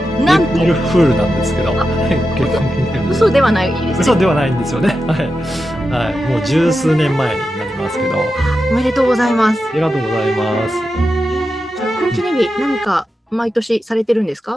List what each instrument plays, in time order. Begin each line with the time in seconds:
0.01 double bass section E1, cello section E2, viola section A3 E4, violin section A4 C5 E5
2.92 viola section B3 E4, violin section G#4 B4
5.32 cello section E4
5.77 double bass section A1, cello section D4
6.65 viola section C4, cello section C4, violin section C5
6.88 cello section F4
7.10 cello section A4
7.60 cello section B4
7.69 cello section A4
7.78 cello section G4
7.87 cello section A4
7.94 viola section C4, violin section C5, cello section C5
8.38 double bass section D2, cello section B4
8.60 cello section C5
8.81 cello section B4
9.04 cello section G4
9.25 viola section B3, cello section A4, violin section D5 F5
9.70 cello section G4
10.54 viola section B3, cello section F4, violin section D5 F5
10.97 double bass section D#2, cello section F#4
11.80 viola section A3, cello section A4, violin section C5 F#5
12.01 cello section F#4
12.21 cello section G#4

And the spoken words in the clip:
なんとエ、ルフールなんですけど、結婚記念日で。嘘ではないですね。嘘ではないんですよね。はい。はい。もう十数年前になりますけど、おめでとうございますあ。りがとうございます。へえ、結婚記念日、何か毎年されてるんですか？